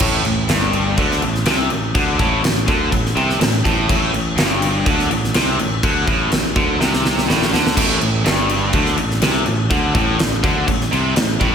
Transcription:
0.00 0.23 A1 loud
0.00 0.24 A2 medium
0.00 kick loud
0.00 crash loud
0.00 crash medium
0.25 0.48 A1 medium
0.25 0.44 A2 medium
0.25 crash medium
0.49 0.95 G1 loud
0.49 0.97 G2 loud
0.49 snare loud
0.49 crash medium
0.73 crash medium
0.97 1.21 D2 medium
0.97 1.22 D3 loud
0.97 kick loud
0.97 crash medium
1.11 snare soft
1.22 1.45 A1 medium
1.22 1.42 A2 medium
1.22 crash medium
1.35 snare soft
1.45 1.69 C2 loud
1.45 1.70 C3 loud
1.45 snare loud
1.45 crash medium
1.70 1.94 A1 medium
1.70 1.90 A2 medium
1.70 crash medium
1.95 2.18 D2 loud
1.95 2.18 D3 loud
1.95 kick loud
1.95 crash medium
2.19 2.42 A1 medium
2.19 2.42 A2 loud
2.19 kick loud
2.19 crash medium
2.43 2.66 A1 medium
2.43 2.63 A2 medium
2.43 snare loud
2.43 crash medium
2.67 2.91 D2 medium
2.67 2.91 D3 medium
2.67 kick loud
2.67 crash medium
2.91 3.15 A1 medium
2.91 3.11 A2 medium
2.91 kick medium
2.91 crash medium
3.06 snare soft
3.16 3.38 C2 loud
3.16 3.39 C3 loud
3.16 crash medium
3.30 snare soft
3.39 3.62 A1 medium
3.39 3.60 A2 medium
3.39 snare loud
3.39 crash medium
3.65 3.88 A1 medium
3.65 3.87 A2 loud
3.65 kick loud
3.65 crash medium
3.88 4.12 A1 medium
3.88 4.12 A2 loud
3.88 kick loud
3.88 crash medium
4.12 4.35 A1 medium
4.12 4.33 A2 medium
4.12 crash medium
4.36 4.82 G1 loud
4.36 4.85 G2 loud
4.36 snare loud
4.36 crash medium
4.62 crash medium
4.86 5.09 D2 medium
4.86 5.10 D3 loud
4.86 kick loud
4.86 crash medium
4.99 snare soft
5.11 5.33 A1 medium
5.11 5.30 A2 medium
5.11 crash medium
5.24 snare soft
5.34 5.57 C2 loud
5.34 5.58 C3 loud
5.34 snare loud
5.34 crash medium
5.59 5.82 A1 medium
5.59 5.79 A2 medium
5.59 crash medium
5.83 6.06 D2 medium
5.83 6.07 D3 medium
5.83 kick loud
5.83 crash medium
6.07 6.30 A1 medium
6.07 6.31 A2 medium
6.07 kick loud
6.07 crash medium
6.32 6.54 A1 medium
6.32 6.51 A2 medium
6.32 snare loud
6.32 crash medium
6.56 6.78 D2 medium
6.56 6.80 D3 loud
6.56 kick loud
6.56 crash medium
6.81 7.26 C2 medium
6.81 7.28 C3 loud
6.81 snare medium
6.93 snare medium
7.05 snare medium
7.18 snare medium
7.29 7.52 A1 medium
7.29 7.52 A2 loud
7.29 snare medium
7.42 snare medium
7.54 7.76 D2 medium
7.54 7.77 D3 loud
7.54 snare medium
7.67 snare loud
7.77 7.99 A1 medium
7.77 8.00 A2 medium
7.77 kick loud
7.77 crash loud
7.77 crash medium
8.01 8.24 A1 medium
8.01 8.21 A2 medium
8.01 crash medium
8.24 8.70 G1 loud
8.24 8.73 G2 loud
8.24 snare medium
8.24 crash medium
8.49 crash medium
8.73 8.96 D2 medium
8.73 8.98 D3 loud
8.73 kick loud
8.73 crash medium
8.86 snare soft
8.97 9.21 A1 medium
8.97 9.18 A2 medium
8.97 crash medium
9.11 snare soft
9.22 9.45 C2 loud
9.22 9.46 C3 medium
9.22 snare loud
9.22 crash medium
9.46 9.69 A1 medium
9.46 9.66 A2 medium
9.46 crash medium
9.70 9.93 D2 medium
9.70 9.94 D3 medium
9.70 kick loud
9.70 crash medium
9.94 10.17 A1 medium
9.94 10.18 A2 loud
9.94 kick loud
9.94 crash medium
10.19 10.42 A1 medium
10.19 10.39 A2 medium
10.19 snare loud
10.19 crash medium
10.43 10.66 D2 loud
10.43 10.67 D3 loud
10.43 kick loud
10.43 crash medium
10.68 10.90 A1 medium
10.68 10.87 A2 medium
10.68 kick medium
10.68 crash medium
10.81 snare soft
10.92 11.15 C2 loud
10.92 11.16 C3 loud
10.92 crash medium
11.16 11.39 A1 medium
11.16 11.36 A2 medium
11.16 snare loud
11.16 crash medium
11.40 11.54 A1 medium
11.40 11.54 A2 loud
11.40 kick loud
11.40 crash medium

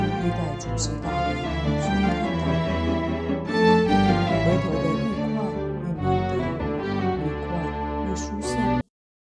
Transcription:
0.00 0.16 A1 medium
0.00 0.10 F3 soft
0.00 0.20 G3 medium
0.00 0.10 D4 soft
0.00 0.20 G4 medium
0.00 0.19 G5 medium
0.10 0.21 A3 soft
0.10 0.21 F4 soft
0.20 0.58 A1 soft
0.20 0.59 F3 medium
0.20 0.62 F3 soft
0.20 0.62 F4 soft
0.20 0.62 F5 medium
0.61 0.99 A1 soft
0.61 0.82 E3 soft
0.82 1.03 D3 soft
1.03 1.41 D2 medium
1.03 1.42 F3 medium
1.03 1.11 A3 soft
1.03 1.11 D4 soft
1.03 1.42 F4 medium
1.03 1.42 F5 medium
1.24 1.33 A3 soft
1.24 1.32 D4 soft
1.44 1.81 D2 medium
1.44 1.65 E3 medium
1.44 1.52 A3 soft
1.44 1.52 D4 soft
1.44 1.66 E4 medium
1.44 1.65 E5 medium
1.65 1.85 D3 medium
1.65 1.73 A3 soft
1.65 1.73 D4 soft
1.65 1.85 D4 medium
1.65 1.86 D5 medium
1.84 2.21 D2 medium
1.84 2.05 G3 medium
1.84 1.92 A3 soft
1.84 1.92 D4 soft
1.84 2.05 G4 medium
1.84 2.06 G5 medium
2.04 2.26 F3 medium
2.04 2.12 A3 soft
2.04 2.12 D4 soft
2.04 2.26 F4 medium
2.04 2.26 F5 medium
2.24 2.62 E2 medium
2.24 3.25 E3 medium
2.24 2.33 G3 medium
2.24 2.32 C#4 medium
2.24 3.27 E4 medium
2.24 3.27 E5 medium
2.46 2.54 G3 soft
2.46 2.54 C#4 soft
2.66 3.02 E2 medium
2.66 2.74 G3 medium
2.66 2.74 C#4 soft
2.86 2.94 G3 medium
2.86 2.95 C#4 medium
3.06 3.42 E2 medium
3.06 3.16 G3 medium
3.06 3.16 C#4 medium
3.28 3.36 G3 medium
3.28 3.36 C#4 medium
3.47 3.83 F2 medium
3.47 3.55 A3 medium
3.47 3.85 A3 medium
3.47 3.55 D4 medium
3.47 3.85 A4 medium
3.47 3.85 A5 medium
3.67 3.75 A3 medium
3.67 3.75 D4 medium
3.87 4.25 G1 medium
3.87 4.08 G3 medium
3.87 3.95 A#3 medium
3.87 3.96 D4 medium
3.87 4.08 G4 medium
3.87 4.08 G5 medium
4.08 4.30 F3 medium
4.08 4.17 A#3 medium
4.08 4.17 D4 medium
4.08 4.29 F4 medium
4.08 4.29 F5 medium
4.28 4.66 A1 medium
4.28 4.50 E3 medium
4.28 4.37 G3 soft
4.28 4.38 C#4 soft
4.28 4.51 E4 medium
4.28 4.50 E5 medium
4.50 4.58 C#3 medium
4.50 4.58 G3 soft
4.50 4.58 C#4 soft
4.50 4.72 C#4 medium
4.50 4.69 C#5 medium
4.71 5.09 D2 medium
4.71 5.13 C#3 medium
4.71 4.79 F3 soft
4.71 4.79 A3 soft
4.71 5.13 C#4 medium
4.71 5.12 C#5 medium
4.92 5.00 F3 soft
4.92 5.00 A3 soft
5.13 5.51 D2 soft
5.13 5.55 D3 soft
5.13 5.53 A3 soft
5.13 5.56 D4 soft
5.13 5.56 D5 medium
5.55 5.93 D2 soft
5.55 5.76 G3 soft
5.76 5.97 F3 soft
5.97 6.36 F#1 medium
5.97 6.36 F#2 medium
5.97 6.36 F#3 medium
5.97 6.36 F#4 medium
6.38 6.47 E1 medium
6.38 6.46 E2 medium
6.38 6.59 E3 medium
6.38 6.47 E4 medium
6.38 6.60 E4 medium
6.59 6.67 D2 medium
6.59 6.79 D3 medium
6.59 6.67 D4 medium
6.59 6.80 D4 medium
6.79 7.00 G1 medium
6.79 6.99 G2 medium
6.79 7.00 G3 medium
6.79 7.00 G4 medium
6.99 7.20 F#1 medium
6.99 7.20 F#2 medium
6.99 7.20 F#3 medium
6.99 7.20 F#4 medium
7.20 8.20 D2 medium
7.20 8.21 D2 medium
7.20 8.20 D3 medium
7.20 8.20 D4 medium
8.42 8.81 B1 medium
8.42 8.81 B2 medium
8.42 8.80 B3 soft
8.42 8.80 D4 medium
8.42 8.51 F#4 soft
8.42 8.80 D5 soft
8.62 8.70 G4 soft

